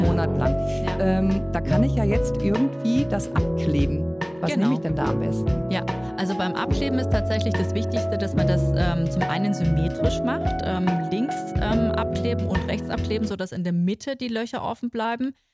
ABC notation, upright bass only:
X:1
M:4/4
L:1/16
Q:"Swing 16ths" 1/4=72
K:E
V:1 name="Upright bass" clef=bass
F,,,8 C,,2 A,,,2 z2 B,,, z | E,,4 z3 B,,, A,,,2 B,,,3 z3 | F,,8 C,,2 B,,,2 z2 C,, z | E,,4 z3 B,,, E,,2 F,,2 E,,2 =F,,2 |]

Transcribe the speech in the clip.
Monat lang. Ja. Ähm, da kann ich ja jetzt irgendwie das abkleben. Was genau. nehme ich denn da am besten? Ja, also beim Abkleben ist tatsächlich das Wichtigste, dass man das ähm, zum einen symmetrisch macht, ähm, links ähm, abkleben und rechts abkleben, sodass in der Mitte die Löcher offen bleiben,